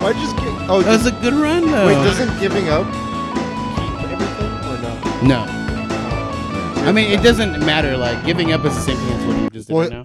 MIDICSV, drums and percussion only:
0, 0, Header, 1, 2, 480
1, 0, Start_track
1, 0, Key_signature, 3, "major"
1, 0, Tempo, 425230
1, 420, Time_signature, 4, 2, 24, 8
1, 10703, End_track
2, 0, Start_track
2, 0, Title_t, "Drums"
2, 188, Note_on_c, 9, 46, 67
2, 196, Note_on_c, 9, 38, 32
2, 301, Note_off_c, 9, 46, 0
2, 309, Note_off_c, 9, 38, 0
2, 423, Note_on_c, 9, 46, 92
2, 424, Note_on_c, 9, 36, 117
2, 536, Note_off_c, 9, 46, 0
2, 537, Note_off_c, 9, 36, 0
2, 544, Note_on_c, 9, 36, 98
2, 657, Note_off_c, 9, 36, 0
2, 666, Note_on_c, 9, 46, 58
2, 779, Note_off_c, 9, 46, 0
2, 899, Note_on_c, 9, 46, 95
2, 907, Note_on_c, 9, 38, 116
2, 1012, Note_off_c, 9, 46, 0
2, 1020, Note_off_c, 9, 38, 0
2, 1137, Note_on_c, 9, 46, 61
2, 1141, Note_on_c, 9, 36, 82
2, 1250, Note_off_c, 9, 46, 0
2, 1254, Note_off_c, 9, 36, 0
2, 1383, Note_on_c, 9, 46, 96
2, 1496, Note_off_c, 9, 46, 0
2, 1627, Note_on_c, 9, 46, 66
2, 1740, Note_off_c, 9, 46, 0
2, 1873, Note_on_c, 9, 38, 63
2, 1985, Note_off_c, 9, 38, 0
2, 2113, Note_on_c, 9, 38, 104
2, 2225, Note_off_c, 9, 38, 0
2, 2233, Note_on_c, 9, 38, 98
2, 2342, Note_on_c, 9, 36, 109
2, 2346, Note_off_c, 9, 38, 0
2, 2346, Note_on_c, 9, 49, 109
2, 2346, Note_on_c, 9, 55, 84
2, 2455, Note_off_c, 9, 36, 0
2, 2459, Note_off_c, 9, 49, 0
2, 2459, Note_off_c, 9, 55, 0
2, 2582, Note_on_c, 9, 36, 91
2, 2589, Note_on_c, 9, 46, 60
2, 2695, Note_off_c, 9, 36, 0
2, 2702, Note_off_c, 9, 46, 0
2, 2823, Note_on_c, 9, 46, 94
2, 2831, Note_on_c, 9, 38, 127
2, 2936, Note_off_c, 9, 46, 0
2, 2943, Note_off_c, 9, 38, 0
2, 3060, Note_on_c, 9, 36, 75
2, 3068, Note_on_c, 9, 46, 54
2, 3173, Note_off_c, 9, 36, 0
2, 3181, Note_off_c, 9, 46, 0
2, 3307, Note_on_c, 9, 46, 87
2, 3420, Note_off_c, 9, 46, 0
2, 3544, Note_on_c, 9, 46, 59
2, 3657, Note_off_c, 9, 46, 0
2, 3784, Note_on_c, 9, 46, 84
2, 3792, Note_on_c, 9, 38, 112
2, 3897, Note_off_c, 9, 46, 0
2, 3905, Note_off_c, 9, 38, 0
2, 4022, Note_on_c, 9, 46, 65
2, 4030, Note_on_c, 9, 38, 34
2, 4135, Note_off_c, 9, 46, 0
2, 4143, Note_off_c, 9, 38, 0
2, 4258, Note_on_c, 9, 36, 126
2, 4262, Note_on_c, 9, 46, 91
2, 4371, Note_off_c, 9, 36, 0
2, 4375, Note_off_c, 9, 46, 0
2, 4379, Note_on_c, 9, 36, 92
2, 4492, Note_off_c, 9, 36, 0
2, 4501, Note_on_c, 9, 46, 55
2, 4614, Note_off_c, 9, 46, 0
2, 4731, Note_on_c, 9, 46, 86
2, 4739, Note_on_c, 9, 38, 121
2, 4844, Note_off_c, 9, 46, 0
2, 4852, Note_off_c, 9, 38, 0
2, 4975, Note_on_c, 9, 36, 78
2, 4978, Note_on_c, 9, 46, 57
2, 5088, Note_off_c, 9, 36, 0
2, 5091, Note_off_c, 9, 46, 0
2, 5218, Note_on_c, 9, 46, 85
2, 5331, Note_off_c, 9, 46, 0
2, 5455, Note_on_c, 9, 46, 67
2, 5568, Note_off_c, 9, 46, 0
2, 5698, Note_on_c, 9, 46, 89
2, 5706, Note_on_c, 9, 38, 120
2, 5811, Note_off_c, 9, 46, 0
2, 5819, Note_off_c, 9, 38, 0
2, 5934, Note_on_c, 9, 36, 116
2, 5934, Note_on_c, 9, 46, 76
2, 5942, Note_on_c, 9, 38, 34
2, 6046, Note_off_c, 9, 36, 0
2, 6047, Note_off_c, 9, 46, 0
2, 6055, Note_off_c, 9, 38, 0
2, 6176, Note_on_c, 9, 46, 90
2, 6289, Note_off_c, 9, 46, 0
2, 6413, Note_on_c, 9, 46, 66
2, 6414, Note_on_c, 9, 36, 80
2, 6526, Note_off_c, 9, 46, 0
2, 6527, Note_off_c, 9, 36, 0
2, 6652, Note_on_c, 9, 46, 101
2, 6660, Note_on_c, 9, 38, 127
2, 6765, Note_off_c, 9, 46, 0
2, 6773, Note_off_c, 9, 38, 0
2, 6891, Note_on_c, 9, 46, 62
2, 6897, Note_on_c, 9, 36, 87
2, 7004, Note_off_c, 9, 46, 0
2, 7010, Note_off_c, 9, 36, 0
2, 7138, Note_on_c, 9, 46, 85
2, 7251, Note_off_c, 9, 46, 0
2, 7381, Note_on_c, 9, 46, 63
2, 7494, Note_off_c, 9, 46, 0
2, 7627, Note_on_c, 9, 46, 89
2, 7635, Note_on_c, 9, 38, 118
2, 7740, Note_off_c, 9, 46, 0
2, 7748, Note_off_c, 9, 38, 0
2, 7876, Note_on_c, 9, 46, 67
2, 7884, Note_on_c, 9, 38, 36
2, 7989, Note_off_c, 9, 46, 0
2, 7996, Note_off_c, 9, 38, 0
2, 8103, Note_on_c, 9, 46, 85
2, 8104, Note_on_c, 9, 36, 126
2, 8216, Note_off_c, 9, 46, 0
2, 8217, Note_off_c, 9, 36, 0
2, 8223, Note_on_c, 9, 36, 90
2, 8336, Note_off_c, 9, 36, 0
2, 8345, Note_on_c, 9, 46, 54
2, 8458, Note_off_c, 9, 46, 0
2, 8586, Note_on_c, 9, 46, 87
2, 8594, Note_on_c, 9, 38, 120
2, 8699, Note_off_c, 9, 46, 0
2, 8707, Note_off_c, 9, 38, 0
2, 8825, Note_on_c, 9, 36, 80
2, 8829, Note_on_c, 9, 46, 53
2, 8938, Note_off_c, 9, 36, 0
2, 8942, Note_off_c, 9, 46, 0
2, 9073, Note_on_c, 9, 38, 72
2, 9186, Note_off_c, 9, 38, 0
2, 9301, Note_on_c, 9, 48, 73
2, 9414, Note_off_c, 9, 48, 0
2, 9423, Note_on_c, 9, 48, 81
2, 9534, Note_on_c, 9, 47, 93
2, 9536, Note_off_c, 9, 48, 0
2, 9647, Note_off_c, 9, 47, 0
2, 9773, Note_on_c, 9, 43, 108
2, 9886, Note_off_c, 9, 43, 0
2, 9896, Note_on_c, 9, 43, 90
2, 10009, Note_off_c, 9, 43, 0
2, 10020, Note_on_c, 9, 49, 110
2, 10023, Note_on_c, 9, 36, 101
2, 10133, Note_off_c, 9, 49, 0
2, 10136, Note_off_c, 9, 36, 0
2, 10255, Note_on_c, 9, 42, 58
2, 10262, Note_on_c, 9, 36, 71
2, 10368, Note_off_c, 9, 42, 0
2, 10375, Note_off_c, 9, 36, 0
2, 10378, Note_on_c, 9, 42, 73
2, 10491, Note_off_c, 9, 42, 0
2, 10494, Note_on_c, 9, 42, 73
2, 10502, Note_on_c, 9, 38, 111
2, 10607, Note_off_c, 9, 42, 0
2, 10615, Note_off_c, 9, 38, 0
2, 10703, End_track
0, 0, End_of_file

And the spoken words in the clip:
Why just get? Oh, That was a good run though. wait. Doesn't it's giving not- up keep everything or no? no, Oh, okay. no. So I mean, it doesn't matter. Like giving up is the same thing as what he just did right now.